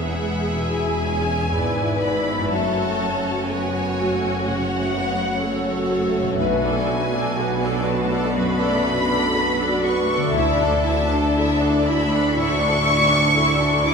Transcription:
Already playing: E1 E2 G#3 E4 G#4 E5
0.03 B3 F#5
0.19 G#3
0.53 B2 E4 G#4 G#5
0.87 G#3
1.04 C#4
1.21 E4
1.53 G#1 G#2 B3 E4 G#4 B4 D5
1.84 E4
2.02 E4 B5
2.16 G#3
2.32 F#2
2.37 A3
2.41 C#4
2.46 F#2 F#4
2.50 F#1 F#2 A3 F#4 A4 C#5 A5
2.84 A3
3.00 C#4
3.17 C#4
3.48 B3 F#4 A4 C#5 G#5
3.81 F#4
3.97 A3
4.13 A3
4.45 C#3 C#4 C#5 F#5
4.79 A3
4.94 B3
5.11 C#4
5.41 A3 F#4 A4 C#5
5.75 F#4
6.07 A3
6.22 B2
6.26 A3
6.31 D4
6.36 B1 B2 F#4 B4
6.40 B1 B3 F#4 G#5
6.64 D4 A4 D5
6.72 A3
6.88 B3 F#4 B4
7.06 D4
7.12 D4 A4 D5
7.37 B3 F#4 A4 B4
7.61 D4 A4 D5
7.71 F#4
7.84 B3 F#4 B4 A5
8.03 A3
8.09 D4 A4 D5
8.33 F#2 B3 F#4 B4 B5
8.58 D4 A4 D5
8.68 A3
8.83 B3 F#4 B4
9.01 D4
9.07 D4 A4 D5
9.33 B3 F#4 A4 B4
9.58 D4 A4 D5
9.69 F#4
9.83 B3 F#4 B4 C#6
10.01 A3
10.08 D4 A4 D5
10.17 D3
10.21 A3 D4
10.30 D2 E4 A5
10.34 D2 D5 E5
10.58 D4 A4 D5
10.67 A3
10.84 E4 D5 E5
11.03 D4
11.08 D4 A4 D5
11.35 E4 A4 D5 E5
11.60 D4 A4 D5
11.69 E4
11.85 E4 D5 E5 B5
12.05 A3
12.11 D4 A4 D5
12.35 A2 E4 D5 E5 C#6
12.59 D4 A4 D5
12.69 A3
12.84 E4 D5 E5
13.02 D4
13.09 D4 A4 D5
13.35 E4 A4 D5 E5
13.59 D4 A4 D5
13.70 E4
13.84 E4 D5 E5 D6

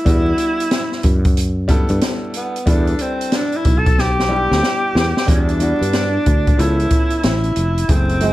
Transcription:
Already playing: E4
0.05 E2 G3 B3 D4 E4 F#4, kick, closed hi-hat
0.38 closed hi-hat
0.60 closed hi-hat
0.71 snare, closed hi-hat
0.92 snare
1.03 F#2, kick, closed hi-hat
1.25 kick, closed hi-hat
1.37 closed hi-hat
1.68 G3 B3 D4 E4 A4, kick, closed hi-hat
1.89 G2, closed hi-hat
2.01 snare, closed hi-hat
2.34 B3, closed hi-hat
2.56 closed hi-hat
2.66 E2 G3 D4 E4 A4 B4, kick, closed hi-hat
2.87 closed hi-hat
2.99 C4, closed hi-hat
3.21 closed hi-hat
3.32 D4, snare, closed hi-hat
3.52 closed hi-hat
3.56 E4
3.65 B1, kick, closed hi-hat
3.78 A4
3.86 kick, closed hi-hat
3.98 G4, snare
4.19 snare
4.29 G3 B3 D4 E4 G4
4.51 D2, snare
4.63 snare
4.95 E2, snare
5.17 snare
5.26 E2 G3 B3 D4 E4 F#4, kick, closed hi-hat
5.49 closed hi-hat
5.59 G3 B3 D4 E4 F#4, closed hi-hat
5.81 G2, closed hi-hat
5.93 snare, closed hi-hat
6.26 D2, kick, closed hi-hat
6.47 kick, closed hi-hat
6.57 C#2 F3 B3 C#4 E4 A4, closed hi-hat
6.80 closed hi-hat
6.90 kick, closed hi-hat
7.10 closed hi-hat
7.23 A1 E4, snare, closed hi-hat
7.43 closed hi-hat
7.56 F1, closed hi-hat
7.78 closed hi-hat
7.88 F#1 F#3 A3 C4 E4 G#4, kick, closed hi-hat
8.09 closed hi-hat
8.20 E3 F#3 G#3 C4 E4 F#4, closed hi-hat

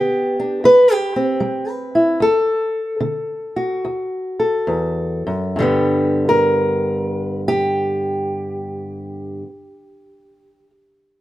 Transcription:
Already playing: D3 B3 G4
0.40 D4
0.64 C3 B4
0.92 G4
1.16 C4
1.40 G3
1.69 B4
1.95 E4
2.20 D2 A4
3.00 D3
3.56 F#4
3.85 D2
4.40 A4
4.67 E2
5.27 F#2
5.56 G2 D3
5.60 G3 B3
6.29 A#4
7.48 G4

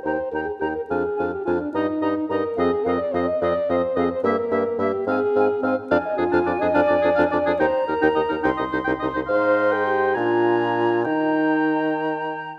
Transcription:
0.03 D#2 D#4 C5 G5 A#5
0.32 D#2 D#4 A#4 G5 A#5
0.45 G#4
0.59 D#2 D#4 G4 G5 A#5
0.75 A#4
0.89 F2 D4 G#4 F5 G#5
1.17 F2 D4 F5 G#5
1.31 G4
1.45 F2 D4 F4 F5 G#5
1.60 D4
1.73 G2 D#4 D#5 A#5
2.01 G2 D#4 D#5 A#5
2.29 G2 D#4 A#4 D#5 A#5
2.56 F2 C4 G#4 D#5 F5
2.84 F2 C4 A#4 F5
2.88 D#5
2.98 D5
3.12 F2 C4 C5 D#5 F5
3.27 D#5
3.41 F2 C4 D5 D#5 F5
3.69 F2 C4 C5 D#5 F5
3.96 F2 C4 G#4 D#5 F5
4.10 C5
4.23 G2 A#3 A#4 E5
4.31 A4
4.37 A#4
4.51 G2 A#3 E5
4.79 G2 A#3 G4 E5
5.06 G#2 C4 G#4 F5 G#5
5.35 G#2 C4 F5 G#5
5.62 G#2 C4 C5 F5 G#5
5.91 F2 D4 D5 F5 G#5
6.06 D#5
6.18 F2 D4 F4 G#4
6.31 F2 D4 F5
6.46 F2 D4 D5
6.60 F2 D4 G#4 D#5
6.74 F2 D4 D5 F5
6.87 F2 D4 D5
7.02 F2 D4 G#4
7.15 F2 D4 F5
7.31 F2 D4 D5
7.46 F2 D4 G#4
7.59 D#2 D#4 C5 G5 A#5
7.87 D#2 D#4 A#4
8.01 D#2 D#4 G5
8.15 D#2 D#4 D#5
8.29 D#2 D#4 A#4
8.43 C2 D#4 G5 C6
8.57 C2 D#4 D#5
8.72 C2 D#4 C5
8.84 C2 D#4 G5
8.99 C2 D#4 D#5
9.13 C2 D#4 C5
9.27 G#2 D#4 C5 F5 C6
9.72 G#4 G5
9.87 G4
10.15 A#2 D4 F4 G#5 A#5
11.05 D#3 D#4 G5 A#5

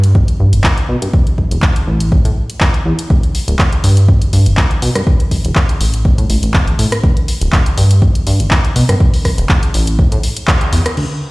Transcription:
Already playing: G2
0.04 closed hi-hat
0.15 kick
0.28 closed hi-hat
0.40 G2
0.53 G1, closed hi-hat
0.64 kick, clap
0.78 closed hi-hat
0.89 B2
1.02 G2, closed hi-hat
1.14 kick
1.27 closed hi-hat
1.38 kick
1.51 E1, closed hi-hat
1.62 kick, clap
1.76 closed hi-hat
1.87 A1
2.00 closed hi-hat
2.12 kick
2.25 A2, closed hi-hat
2.50 closed hi-hat
2.60 kick, clap
2.74 closed hi-hat
2.86 E2
2.99 closed hi-hat
3.10 D2, kick
3.23 closed hi-hat
3.35 open hi-hat
3.48 D1, closed hi-hat
3.59 kick, clap
3.73 closed hi-hat
3.84 G2, open hi-hat
3.97 closed hi-hat
4.08 kick
4.22 closed hi-hat
4.33 G2, open hi-hat
4.46 G1, closed hi-hat
4.57 kick, clap
4.71 closed hi-hat
4.82 B2, open hi-hat
4.95 G2, cross-stick, closed hi-hat
5.07 kick
5.20 closed hi-hat
5.31 kick, open hi-hat
5.45 E1, closed hi-hat
5.55 kick, clap
5.69 closed hi-hat
5.81 A1, open hi-hat
5.94 closed hi-hat
6.05 kick
6.18 A2, closed hi-hat
6.30 A1, open hi-hat
6.43 A1, closed hi-hat
6.54 kick, clap
6.67 A1, closed hi-hat
6.79 A2, open hi-hat
6.92 cross-stick, closed hi-hat
7.04 D2, kick
7.17 closed hi-hat
7.28 open hi-hat
7.41 D1, closed hi-hat
7.52 kick, clap
7.66 closed hi-hat
7.78 G2, open hi-hat
7.91 closed hi-hat
8.02 kick
8.15 closed hi-hat
8.27 G2, open hi-hat
8.40 G1, closed hi-hat
8.51 kick, clap
8.65 closed hi-hat
8.76 B2, open hi-hat
8.89 G2, cross-stick, closed hi-hat
9.00 kick
9.14 open hi-hat
9.25 kick, cross-stick, open hi-hat
9.38 E1, closed hi-hat
9.49 kick, clap
9.63 closed hi-hat
9.74 A1, open hi-hat
9.87 closed hi-hat
9.99 kick
10.12 A2, closed hi-hat
10.23 open hi-hat
10.37 closed hi-hat
10.47 kick, clap
10.61 closed hi-hat
10.73 E2, open hi-hat
10.86 cross-stick, closed hi-hat
10.97 D2, crash

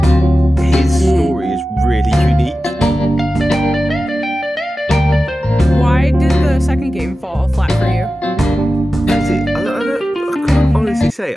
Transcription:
0.02 D2 D3 F#3 C4 F4, cajon bass
0.21 F#3 C4 F4
0.38 cajon slap
0.56 F#3 C4 F4, cajon bass
0.72 D3 F#3 C4 F4, cajon slap
1.07 F5, cajon slap
1.42 F#5, cajon slap
1.76 C2 F#5, cajon slap
1.96 cajon slap
2.11 D2 D3 F#3 C4 F4 F5, cajon slap
2.31 F5, cajon slap
2.46 D5, cajon slap
2.65 F#3 C4 F4, cajon slap
2.80 G1 G3 A#3 D4 A#4, cajon bass
3.00 G3 A#3 D4, cajon slap
3.17 F5, cajon slap
3.34 G3 A#3 D4, cajon bass
3.41 D5
3.50 G3 A#3 D4 A#4 G5, cajon slap
3.74 D5
3.86 cajon slap
3.90 F5
4.06 D5, cajon slap
4.21 G5, cajon slap
4.43 D5
4.55 F5, cajon slap
4.77 D5
4.89 D2 G3 A#3 D4 A#4 G5, cajon slap
5.10 D5, cajon slap
5.25 C5, cajon slap
5.43 A1 A#3 D4 A#4
5.59 D2 D3 F#3 C4 F4, cajon bass
5.78 F#3 C4 F4
5.95 cajon slap
6.12 F#3 C4 F4
6.29 D3 F#3 C4 F4, cajon slap
6.64 cajon slap
6.99 cajon bass, cajon slap
7.33 C2 C5, cajon slap
7.53 cajon bass
7.68 A1 D3 F#3 C4 F4 D5, cajon slap
7.88 F#5, cajon slap
8.04 F5
8.22 F#3 C4 F4, cajon slap
8.37 G1 G2 G3 A#3 D4, cajon bass
8.57 G3 A#3 D4, cajon slap
8.74 cajon slap
8.92 G3 A#3 D4, cajon bass
9.08 G2 G3 A#3 D4, cajon slap
9.12 F5
9.28 cajon slap
9.43 D5, cajon slap
9.66 C5
9.78 A#4, cajon slap
9.97 G4, cajon slap
10.13 F4, cajon slap
10.36 D4
10.47 D2 G2 G3 A#3 D4, cajon slap
10.51 C4
10.67 cajon slap
10.71 A#3
10.82 cajon slap
10.87 A#3
11.01 G1 G3 A#3 D4, cajon slap

